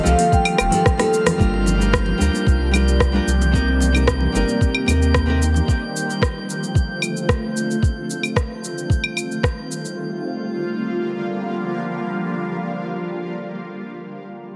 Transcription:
Already playing: ambient pad D#3 G3 A3 C4 F4, synth texture F6
0.03 sub bass C2, nylon-string guitar F3 D#4 G4 A4, vibraphone F5, shaker
0.19 open hi-hat, high conga, shaker
0.32 vibraphone G5, kick, shaker
0.45 open hi-hat, claves
0.58 sub bass D#1, cross-stick, high conga, claves, shaker
0.70 nylon-string guitar F3 D#4 G4 A4, open hi-hat, shaker
0.86 kick, cross-stick, shaker
0.97 nylon-string guitar F3 D#4 G4 A4, cross-stick, open hi-hat, high conga
1.14 shaker
1.26 cross-stick, open hi-hat, low conga, shaker
1.37 sub bass G1, ambient pad F3 G3 A#3 D4 G4, nylon-string guitar G3 D4 F4 A#4, synth texture G6, kick, high conga, shaker
1.54 high bongo
1.66 low conga, shaker
1.78 nylon-string guitar G3 D4 F4 A#4, high bongo, shaker
1.93 kick, cross-stick, high conga, shaker
2.06 low conga
2.18 sub bass D2, nylon-string guitar G3 D4 F4 A#4, shaker
2.33 high conga, shaker
2.46 sub bass C2, kick, high bongo, shaker
2.71 nylon-string guitar G3 D4 F4 A#4, high bongo, high conga, claves, shaker
2.88 shaker
3.00 kick, cross-stick, shaker
3.12 nylon-string guitar G3 D4 F4 A#4, high conga
3.27 sub bass C2, shaker
3.42 low conga, shaker
3.51 nylon-string guitar C3 C4 D#4 A#4, ambient pad D#3 C4 G4, kick, high conga, shaker
3.68 high bongo
3.80 low conga, shaker
3.92 nylon-string guitar C3 C4 D#4 A#4, high bongo, claves, shaker
4.07 kick, cross-stick, high conga, shaker
4.21 low conga
4.32 sub bass G1, nylon-string guitar C3 C4 D#4, shaker
4.36 nylon-string guitar A#4
4.48 high conga, shaker
4.61 kick, shaker
4.75 claves
4.86 sub bass D#2, nylon-string guitar C3 C4 D#4 A#4, high conga, claves, shaker
5.02 shaker
5.14 kick, cross-stick, shaker
5.26 nylon-string guitar C3 C4 D#4 A#4, high conga
5.42 shaker
5.54 low conga, shaker
5.68 ambient pad D3 F3 A3 C4 F4, kick, shaker
5.96 shaker
6.10 shaker
6.22 kick, cross-stick, shaker
6.50 shaker
6.63 shaker
6.75 kick, shaker
7.02 claves, shaker
7.17 shaker
7.29 kick, cross-stick, shaker
7.57 shaker
7.71 shaker
7.83 ambient pad D#3 G3 C4 F4, kick, shaker
8.10 shaker
8.23 claves, shaker
8.36 kick, cross-stick, shaker
8.64 shaker
8.78 shaker
8.90 kick, shaker
9.04 claves
9.17 claves, shaker
9.31 shaker
9.43 kick, cross-stick, shaker
9.72 shaker
9.85 shaker
9.98 ambient pad D3 F3 G3 A#3 F4

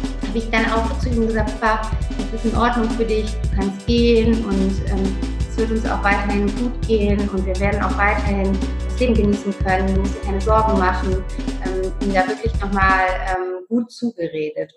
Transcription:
Already playing: sub bass E1, analog synth pad G4 B4 D5 E5 F#5
0.04 snare, closed hi-hat
0.21 sub bass E1, snare, closed hi-hat
0.31 closed hi-hat
0.40 sub bass E1, closed hi-hat
0.58 snare, closed hi-hat
0.67 snare, closed hi-hat
0.76 sub bass B1, snare, closed hi-hat
0.84 snare, closed hi-hat
0.93 closed hi-hat
1.03 sub bass E2, kick
1.12 sub bass E1, analog synth pad G4 B4 D5 E5 F#5, kick, closed hi-hat
1.21 snare
1.30 closed hi-hat
1.39 kick
1.47 snare, closed hi-hat
1.56 closed hi-hat
1.65 sub bass E1, closed hi-hat
1.83 closed hi-hat
1.92 kick
2.01 kick, closed hi-hat
2.10 snare
2.19 snare, closed hi-hat
2.37 open hi-hat
2.46 snare
2.55 kick, closed hi-hat
2.73 closed hi-hat
2.82 snare
2.90 snare, closed hi-hat
3.08 sub bass A1, closed hi-hat
3.18 closed hi-hat
3.26 sub bass A1, closed hi-hat
3.44 kick, closed hi-hat
3.53 kick
3.61 snare, closed hi-hat
3.79 closed hi-hat
3.88 kick
3.97 sub bass A1, analog synth pad C4 E4 G4 A4 B4, kick, closed hi-hat
4.07 snare
4.16 closed hi-hat
4.24 kick
4.33 snare, closed hi-hat
4.42 closed hi-hat
4.51 sub bass A1, snare, closed hi-hat
4.56 snare, closed hi-hat
4.60 snare, closed hi-hat
4.69 closed hi-hat
4.78 kick
4.87 kick, closed hi-hat
4.96 snare
5.04 snare, closed hi-hat
5.22 snare, closed hi-hat
5.32 closed hi-hat
5.40 analog synth pad C4 E4 G4 A4 B4, kick, closed hi-hat
5.58 snare, closed hi-hat
5.67 closed hi-hat
5.76 closed hi-hat
5.85 snare, closed hi-hat
5.94 sub bass A1, closed hi-hat
6.03 closed hi-hat
6.11 sub bass A1, snare, closed hi-hat
6.21 closed hi-hat
6.30 snare, closed hi-hat
6.47 sub bass E1, snare, closed hi-hat
6.56 snare, closed hi-hat
6.74 sub bass E1
6.83 sub bass B1, analog synth pad D4 F#4 A4 B4 C#5, kick, closed hi-hat
6.93 snare
7.01 closed hi-hat
7.10 kick
7.19 snare, closed hi-hat
7.28 closed hi-hat
7.37 sub bass B1, closed hi-hat
7.55 closed hi-hat
7.64 kick
7.72 kick, closed hi-hat
7.81 snare
7.89 snare, closed hi-hat
8.08 open hi-hat
8.18 snare
8.26 analog synth pad D4 F#4 A4 B4 C#5, kick, closed hi-hat
8.44 closed hi-hat
8.53 snare
8.61 snare, closed hi-hat
8.80 sub bass B1, closed hi-hat
8.89 closed hi-hat
8.97 sub bass B1, closed hi-hat
9.15 kick, closed hi-hat
9.24 kick
9.33 snare, closed hi-hat
9.51 closed hi-hat
9.60 kick
9.68 sub bass B1, analog synth pad D4 F#4 A4 B4 C#5, kick, closed hi-hat
9.78 snare
9.88 closed hi-hat
9.95 kick
10.04 snare, closed hi-hat
10.14 closed hi-hat
10.23 sub bass B1, closed hi-hat
10.40 closed hi-hat
10.49 kick
10.58 kick, closed hi-hat
10.68 snare
10.76 snare, closed hi-hat
10.94 open hi-hat
11.03 snare
11.12 sub bass E1, analog synth pad G4 B4 D5 E5 F#5, kick, closed hi-hat
11.29 closed hi-hat
11.38 snare
11.48 snare, closed hi-hat
11.65 sub bass E1, snare, closed hi-hat
11.74 closed hi-hat
11.83 sub bass E1, closed hi-hat
12.01 snare, closed hi-hat
12.10 snare, closed hi-hat
12.19 snare, closed hi-hat
12.28 snare, closed hi-hat
12.37 closed hi-hat
12.46 kick
12.54 sub bass E1, analog synth pad G4 B4 D5 E5 F#5, kick, closed hi-hat
12.63 snare
12.73 closed hi-hat
12.82 kick
12.89 snare, closed hi-hat
12.99 closed hi-hat
13.08 sub bass E1, closed hi-hat
13.27 closed hi-hat

